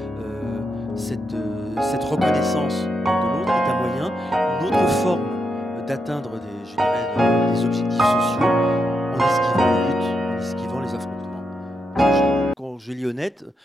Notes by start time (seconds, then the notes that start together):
Already playing: C#2 C#5
0.00 G#2
0.42 A#2
0.88 G#2
1.33 D#4
1.77 C4 G#4 C#5 F5 G#5
2.18 F#2 A#3 C#4 D#4 F#5
2.22 F#4 C5 D#5
3.06 C#5 F#5 A#5 C#6
3.47 C5 F5 G#5 C6
4.32 A#4 D#5 F#5 A#5
4.69 G#2 A#3 C4 D#4 F#4 G#5
4.74 G#4 C#5 F5
6.78 A#4 D#5 F#5 A#5
7.16 A#2 F3 A#3 C#4 F4 C#5 F5 G#5
7.20 G#4
8.00 D#5 G#5 C6 D#6
8.38 A#2 F3 A#3 C#4 C#6
8.42 F4 C#5 F#5 A#5
9.20 C5 F5 G#5 C6
9.55 F#2 F#3 A#3 C#4 A#5
9.60 F4 A#4 D#5 F#5
11.95 C#2 F#3 B3 C#4 D#4 G#5
12.00 G#4 C#5 F5